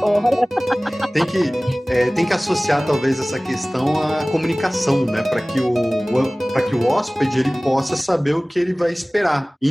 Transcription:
\new Staff \with { instrumentName = "Nylon-string guitar" } { \time 4/4 \key e \major \tempo 4 = 91 << { r32 fis'32 fis'32 fis'32 r32 b'32 b'32 b'32 r32 cis''32 cis''32 cis''32 r32 cis''32 cis''32 cis''32 r32 b'32 b'32 b'32 r32 b'32 b'32 b'32 r32 gis'32 gis'32 gis'32 r32 gis'32 gis'32 gis'32 | r32 a'32 a'32 a'32 r32 a'32 a'32 a'32 r32 fis'32 fis'32 fis'32 r32 fis'32 fis'32 fis'32 r32 a'32 a'32 a'32 r32 a'32 a'32 a'32 r32 b'32 b'32 b'32 r32 dis''32 dis''32 dis''32 | r32 cis''32 cis''32 cis''32 r32 dis''32 dis''32 dis''32 r32 a'32 a'32 a'32 r32 b'32 b'32 b'32 r32 a'32 a'32 a'32 r32 gis'32 gis'32 gis'32 r32 fis'32 fis'32 fis'32 r32 fis'32 fis'32 r32 | } \\ { e8 r8 gis4 b,8 r8 gis4 | dis8 r8 fis4 dis8 r8 fis4 | e8 r8 gis4 a,8 r8 b,8 r8 | } >> }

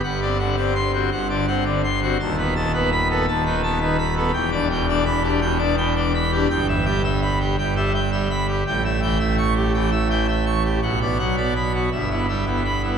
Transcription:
<<
  \new Staff \with { instrumentName = "Pipe organ" } { \time 4/4 \key e \minor \tempo 4 = 111 \tuplet 3/2 { fis''8 d''8 fis''8 d''8 c'''8 fis'8 fis''8 d''8 fis''8 d''8 c'''8 fis'8 } | \tuplet 3/2 { a''8 b'8 a''8 b'8 b''8 a'8 a''8 b'8 a''8 b'8 b''8 a'8 } | \tuplet 3/2 { g''8 d''8 g''8 d''8 b''8 g'8 g''8 d''8 g''8 d''8 b''8 g'8 } | \key e \dorian \tuplet 3/2 { g''8 e''8 g''8 e''8 b''8 g'8 g''8 e''8 g''8 e''8 b''8 g'8 } |
\tuplet 3/2 { g''8 e''8 g''8 e''8 cis'''8 g'8 g''8 e''8 g''8 e''8 cis'''8 g'8 } | \tuplet 3/2 { fis''8 d''8 fis''8 d''8 b''8 fis'8 e''8 e'8 e''8 e'8 b''8 e'8 } | }
  \new Staff \with { instrumentName = "Pipe organ" } { \clef bass \time 4/4 \key e \minor << { \tuplet 3/2 { g,8 c'8 d8 c'8 r8 c'8 g,8 d8 c'8 d8 r8 c'8 } | \tuplet 3/2 { dis,8 b8 dis8 b8 r8 b8 dis,8 dis8 b8 dis8 r8 b8 } | \tuplet 3/2 { e,8 d'8 b,8 d'8 r8 d'8 b,8 d'8 b,8 d'8 r8 d'8 } | \key e \dorian \tuplet 3/2 { g,4 g8 } r4 \tuplet 3/2 { g,8 g8 r8 } g8 r8 |
\tuplet 3/2 { a,4 e8 } r4 \tuplet 3/2 { e8 r8 e8 } r4 | \tuplet 3/2 { b,8 b8 fis8 b8 r8 b8 g,8 b8 g8 b8 r8 b8 } | } \\ { g,,2 g,,2 | dis,,2 dis,,2 | e,,1 | g,,2 g,,2 |
a,,1 | b,,2 g,,2 | } >> }
>>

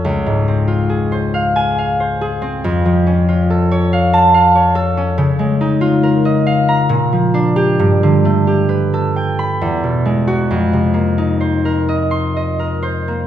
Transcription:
\new Staff \with { instrumentName = "Harp" } { \time 3/4 \key f \minor \tempo 4 = 68 << { r4. r16 aes''4~ aes''16 | r4. r16 a''4~ a''16 | r4. r16 bes''4 g'16~ | g'4.~ g'16 b''4 fis'16 |
r4. r16 c'''4~ c'''16 | } \\ { <des, f cis' f' cis'' f''>16 aes,16 c'16 f'16 aes'16 c''16 f''8 f''16 c''16 aes'16 c'16 | f,16 f16 cis'16 f'16 a'16 cis''16 f''8 f''16 cis''16 a'16 cis'16 | des16 aes16 ees'16 f'16 bes'16 ees''16 f''8 bes,16 f16 d'8 | g,16 d16 a16 g'16 b'16 a'16 g''8 e,16 b,16 gis8 |
f,16 c16 bes16 ees'16 c''16 bes'16 ees''8 ees''16 bes'16 c''16 bes16 | } >> }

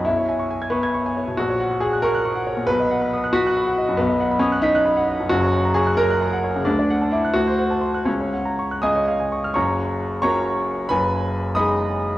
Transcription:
\new Staff \with { instrumentName = "Grand piano" } { \time 6/8 \key b \major \tempo 4. = 90 << { b,,16 cis''16 gis''16 cis'''16 gis''16 gis'''16 cis'''16 gis'''16 cis'''16 gis''16 cis''16 b,16 | ais,,16 cis''16 fis''16 cis'''16 fis''16 fis'''16 cis'''16 fis'''16 cis'''16 fis''16 cis''16 ais,16 | b,,16 dis''16 fis''16 b''16 dis'''16 fis'''16 b'''16 fis'''16 b''16 fis''16 dis''16 fis,16 | \key fis \major b,,16 dis''16 fis''16 b''16 dis'''16 fis'''16 b'''16 fis'''16 b''16 fis''16 dis''16 fis,16 |
<fis,, fis,>16 cis''16 fis''16 ais''16 cis'''16 fis'''16 ais'''16 fis'''16 ais''16 fis''16 cis''16 cis16 | d,16 d''16 fis''16 a''16 d'''16 fis'''16 d,16 c''16 fis''16 a''16 c'''16 fis'''16 | cis,16 cis''16 fis''16 ais''16 cis'''16 fis'''16 cis,16 cis''16 eis''16 gis''16 cis'''16 eis'''16 | <fis,, fis,>4. <cis' fis' ais'>4. |
<fis,, fis,>4. <gis dis' gis'>4. | } \\ { e'4. b4. | fis'4 gis'8 ais'4. | b'4. fis'4. | b4 cis'8 dis'4. |
fis'4 gis'8 ais'4. | d'4 e'8 fis'4. | cis'4. <dis'' gis'' dis'''>4. | <cis'' ais'' cis'''>4. <cis'' ais'' cis'''>4. |
<b' gis'' b''>4. <dis'' b'' dis'''>4. | } >> }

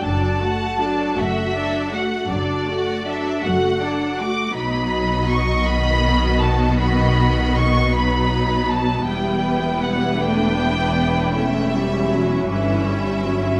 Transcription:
<<
  \new Staff \with { instrumentName = "Violin section" } { \time 12/8 \key d \major \tempo 4. = 53 a''4. e''4 fis''8 d''4 e''8 fis''4 d'''8 | b''4 cis'''8 b''4 a''8 b''4 cis'''8 b''4 a''8 | g''4 fis''8 g''2 r2 r8 | }
  \new Staff \with { instrumentName = "Violin section" } { \time 12/8 \key d \major << { d''8 fis''8 d''8 fis''8 d''8 fis''8 d''8 fis''8 d''8 fis''8 d''8 fis''8 | dis''2. dis''4. b'4. | b'2. e''4. e''4. | } \\ { a'8 fis'8 a'8 fis'8 a'8 fis'8 a'8 fis'8 a'8 fis'8 a'8 fis'8 | dis'4. fis'2. dis'4. | e'1~ e'8 e'4. | } >> }
  \new Staff \with { instrumentName = "Viola section" } { \time 12/8 \key d \major << { d'8 fis'8 d'8 fis'8 d'8 fis'8 d'8 fis'8 d'8 fis'8 d'8 fis'8 | b1.~ | b4. d'4. cis'2. | } \\ { fis8 a8 fis8 a8 fis8 a8 fis8 a8 fis8 a8 fis8 a8 | fis4. dis4. dis4. fis4. | g4. a8 b8 b8 a8 g8 fis8 e8 g8 fis8 | } >> }
  \new Staff \with { instrumentName = "Cello section" } { \clef bass \time 12/8 \key d \major fis,4. fis,4. fis,4. fis,4. | b,1. | e,1~ e,8 g,4. | }
  \new Staff \with { instrumentName = "Double bass section" } { \clef bass \time 12/8 \key d \major fis,,4. fis,,4. fis,,4. fis,,4. | b,,1. | e,,1~ e,,8 g,,4. | }
>>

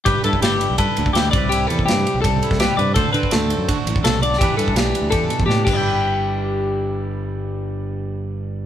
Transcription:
<<
  \new Staff \with { instrumentName = "Clean electric guitar" } { \time 4/4 \key g \major \tempo 4 = 166 g'8 a'8 g'4 a'4 g'8 d''8 | g'8 a'8 g'4 a'4 g'8 d''8 | a'8 b'8 a'4 r4 a'8 d''8 | g'8 a'8 g'4 a'4 g'8 <g' b' d'' g''>8~ |
<g' b' d'' g''>1~ | <g' b' d'' g''>1 | }
  \new Staff \with { instrumentName = "Clean electric guitar" } { \time 4/4 \key g \major << { b'8 e'4. b'4 e'8 <g e' g' b'>8 | e'4. g'4 e'8 b'8 b'8 | c''8 c'4. fis'2 | <g d' g' b'>8 d'4. g'4 d'8 <g e' g' b'>8~ |
<g e' g' b'>1~ | <g e' g' b'>1 | } \\ { g,4 g4. d4 c8~ | c8 g4. g4. c8 | d4 a4. a,8 c8 d8 | e4 g4. b,4 g,8~ |
g,1~ | g,1 | } >> }
  \new Staff \with { instrumentName = "Fingered electric bass" } { \clef bass \time 4/4 \key g \major g,,16 r16 g,16 r16 g,,8. b,,16 g,16 r16 d,16 d,16 d,8 c,8~ | c,8 e,8 g,8 r16 b,,16 c,8 r16 c,8 r16 g,8 | d,16 r16 d16 r16 d,8. fis,16 d16 r16 a,,16 a,,16 b,,4 | e,16 r16 g,8 b,,8 r16 d,16 e,8 r16 e,16 a,8 g,,8~ |
g,,1~ | g,,1 | }
  \new DrumStaff \with { instrumentName = "Drums" } \drummode { \time 4/4 <bd cymr>8 cymr16 bd16 <cymr sn>8 cymr8 <bd cymr>8 cymr16 bd16 <cymr sn>8 <bd cymr>8 | cymr8 cymr16 bd16 <cymr sn>8 cymr8 <bd cymr>8 cymr16 <bd sn>16 <cymr sn>8 cymr8 | <bd cymr>8 cymr16 bd16 <cymr sn>8 cymr8 <bd cymr>8 cymr16 bd16 <cymr sn>8 cymr16 sn16 | <bd cymr>8 cymr16 bd16 <cymr sn>8 cymr8 <bd cymr>8 cymr16 bd16 sn8 <cymc bd>8 |
r4 r4 r4 r4 | r4 r4 r4 r4 | }
>>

